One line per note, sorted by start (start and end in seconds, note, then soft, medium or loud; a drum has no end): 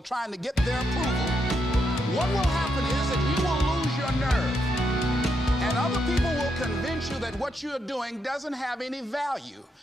0.57 0.74 B1 medium
0.57 2.44 B2 medium
0.57 1.03 B2 medium
0.57 2.45 F#3 medium
0.57 1.05 F#3 medium
0.57 2.45 A3 medium
0.57 1.06 B3 loud
0.57 2.45 D4 medium
0.57 2.46 F#4 medium
0.57 1.04 A4 medium
0.57 1.04 A5 loud
0.57 kick loud
0.57 ride loud
0.81 0.98 B1 medium
0.81 ride medium
1.03 1.22 B1 medium
1.03 1.49 B2 medium
1.03 1.30 F#3 medium
1.03 1.26 B3 medium
1.03 1.28 F#4 medium
1.03 1.48 F#5 medium
1.03 ride medium
1.27 1.45 B1 medium
1.27 1.51 F#3 soft
1.27 1.53 B3 medium
1.27 1.74 A4 medium
1.27 ride medium
1.50 1.68 B1 medium
1.50 1.95 B2 medium
1.50 1.97 F#3 medium
1.50 1.98 B3 medium
1.50 1.94 E5 medium
1.50 snare loud
1.50 ride medium
1.73 1.91 B1 medium
1.73 1.97 B4 medium
1.73 kick medium
1.73 ride medium
1.97 2.14 A2 medium
1.97 2.43 B2 medium
1.97 2.23 F#3 medium
1.97 2.19 B3 medium
1.97 2.45 B4 medium
1.97 ride medium
2.21 2.38 B1 medium
2.21 2.45 F#3 medium
2.21 2.43 B3 medium
2.21 2.44 D5 loud
2.21 ride medium
2.43 2.61 C#2 medium
2.43 2.89 C#3 medium
2.43 4.29 C#3 medium
2.43 4.31 E3 medium
2.43 2.90 G#3 loud
2.43 4.32 G#3 medium
2.43 2.92 C#4 loud
2.43 4.32 C#4 medium
2.43 2.91 G#4 medium
2.43 3.80 C#5 medium
2.43 kick loud
2.43 ride loud
2.48 4.33 E4 medium
2.67 2.85 C#2 medium
2.67 ride medium
2.90 3.08 C#2 medium
2.90 3.36 C#3 medium
2.90 3.16 G#3 medium
2.90 3.12 C#4 medium
2.90 3.15 E4 medium
2.90 ride medium
3.13 3.31 C#2 medium
3.13 3.38 G#3 medium
3.13 3.40 C#4 medium
3.13 3.61 F#4 medium
3.13 ride medium
3.37 3.54 C#2 medium
3.37 3.83 C#3 medium
3.37 3.84 G#3 medium
3.37 snare loud
3.37 ride medium
3.41 3.86 C#4 medium
3.60 3.77 C#2 medium
3.60 3.84 G#4 medium
3.60 kick medium
3.60 ride medium
3.84 4.01 B2 medium
3.84 4.29 C#3 medium
3.84 4.10 G#3 medium
3.84 4.07 C#4 medium
3.84 4.31 G#4 medium
3.84 ride medium
4.08 4.25 A#1 medium
4.08 4.31 G#3 medium
4.08 4.30 C#4 medium
4.08 ride medium
4.30 4.47 B1 medium
4.30 6.17 B2 medium
4.30 4.75 B2 medium
4.30 6.18 D#3 medium
4.30 4.77 F#3 loud
4.30 6.18 A3 medium
4.30 6.20 B3 medium
4.30 6.19 F#4 medium
4.30 4.78 A4 medium
4.30 4.78 A5 loud
4.30 kick loud
4.30 ride medium
4.34 4.80 B3 medium
4.55 4.71 B1 medium
4.55 ride medium
4.77 4.95 B1 medium
4.77 5.22 B2 medium
4.77 5.03 F#3 medium
4.77 5.00 B3 medium
4.77 5.02 F#4 medium
4.77 5.26 F#5 medium
4.77 ride medium
5.01 5.18 B1 medium
5.01 5.24 F#3 medium
5.01 5.26 B3 medium
5.01 5.48 A4 medium
5.01 ride medium
5.23 5.41 B1 medium
5.23 5.69 B2 medium
5.23 5.71 F#3 medium
5.23 5.73 B3 medium
5.23 5.97 D#5 medium
5.23 snare loud
5.23 ride medium
5.47 5.64 B1 medium
5.47 5.72 B4 medium
5.47 kick medium
5.47 ride medium
5.70 5.88 A2 medium
5.70 6.16 B2 medium
5.70 5.95 F#3 medium
5.70 5.93 B3 medium
5.70 7.34 B4 medium
5.70 ride medium
5.93 6.11 B1 medium
5.93 6.18 F#3 medium
5.93 8.55 B3 medium
5.93 6.18 F#5 medium
5.93 ride medium
6.17 6.34 E1 loud
6.17 6.62 E2 loud
6.17 6.64 B2 loud
6.17 8.05 E3 medium
6.17 6.65 E3 loud
6.17 8.06 G#3 medium
6.17 8.06 B3 medium
6.17 8.06 E4 medium
6.17 6.65 G#4 medium
6.17 7.54 G#5 medium
6.17 kick loud
6.17 ride loud
6.40 6.58 E1 medium
6.40 ride medium
6.63 6.81 E1 medium
6.63 7.08 E2 medium
6.63 6.88 B2 medium
6.63 6.85 E3 medium
6.63 6.88 E4 medium
6.63 ride medium
6.86 7.05 E1 medium
6.86 7.10 B2 medium
6.86 7.11 E3 medium
6.86 7.34 G#4 medium
6.86 ride medium
7.09 7.28 E1 medium
7.09 7.55 E2 medium
7.09 7.57 B2 medium
7.09 7.59 E3 medium
7.09 snare loud
7.09 ride medium
7.33 7.51 E1 medium
7.33 7.57 B4 medium
7.33 kick medium
7.33 ride medium
7.56 7.75 D2 medium
7.56 8.03 E2 medium
7.56 7.83 B2 medium
7.56 7.79 E3 medium
7.56 8.05 B4 medium
7.56 ride medium
7.80 7.98 E1 medium
7.80 8.05 B2 medium
7.80 8.03 E3 medium
7.80 ride medium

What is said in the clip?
trying to get their approval, what will happen is that you will lose your nerve. And other people will convince you that what you're doing doesn't have any value,